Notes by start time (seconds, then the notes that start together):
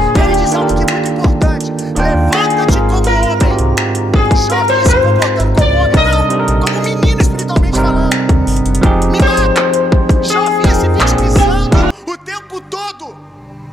Already playing: A#2 A#3 D4 G#4 C5
0.15 D#1 D#3 A#3 D4 F4 G4, kick, closed hi-hat
0.19 G4
0.34 closed hi-hat
0.51 D#3 A#3 D4 F4, closed hi-hat
0.55 A4
0.61 A#4
0.69 F1, closed hi-hat
0.88 finger snap, closed hi-hat
1.06 closed hi-hat
1.24 kick
1.42 kick, closed hi-hat
1.61 closed hi-hat
1.79 closed hi-hat
1.95 D#1 D#3 A#3 D4 F4, closed hi-hat
2.00 G5
2.15 D#2
2.32 G#4, finger snap, closed hi-hat
2.50 closed hi-hat
2.68 G#1 G#2 G#3 C4 F4, kick, closed hi-hat
2.72 A#4
3.04 A#4, closed hi-hat
3.23 closed hi-hat
3.40 G#2 G#3 C4 F4, kick, closed hi-hat
3.45 F#4
3.51 G4
3.59 C2, closed hi-hat
3.77 finger snap, closed hi-hat
3.95 closed hi-hat
4.14 G#4, kick
4.31 kick, closed hi-hat
4.50 A#4, closed hi-hat
4.68 C5, closed hi-hat
4.85 D#2 G#2 G#3 C4 F4 C5, kick, closed hi-hat
4.89 A#4
5.04 G#2
5.22 finger snap, closed hi-hat
5.40 G#1 A#4, closed hi-hat
5.58 C#2 D5, kick, closed hi-hat
5.93 C2 C3 G3 D4 D#4, kick, closed hi-hat
5.97 A#4 D#5
6.13 closed hi-hat
6.29 C3 G3 C4 D#4, closed hi-hat
6.33 A4
6.40 A#4
6.48 A#1, closed hi-hat
6.67 finger snap, closed hi-hat
6.84 closed hi-hat
7.03 kick
7.20 kick, closed hi-hat
7.39 closed hi-hat
7.56 F1, kick, closed hi-hat
7.73 G1 C3 G3 C4 D#4, closed hi-hat
7.78 A#4
7.93 D#1
8.11 finger snap, closed hi-hat
8.29 D#2, kick, closed hi-hat
8.47 G1, closed hi-hat, open hi-hat
8.57 closed hi-hat
8.65 F#1, closed hi-hat
8.75 closed hi-hat
8.81 F1 F3 C4 D#4 G4, kick, closed hi-hat
8.86 G#4
9.02 closed hi-hat
9.20 C5, kick, closed hi-hat
9.37 G#1, closed hi-hat
9.56 clap, closed hi-hat
9.73 closed hi-hat
9.92 kick
10.09 kick, closed hi-hat
10.29 G#4, closed hi-hat
10.46 closed hi-hat
10.63 F1 F3 C4 D#4 G5, kick, closed hi-hat
10.67 A#4
10.83 F2
10.99 A#1 A#2 A#3 C4 D4, clap, closed hi-hat
11.03 G#4
11.18 G#1, closed hi-hat
11.36 E1 G4, kick, closed hi-hat
11.71 D#1 D#3 A#3 D4 F4, kick, closed hi-hat
11.75 G4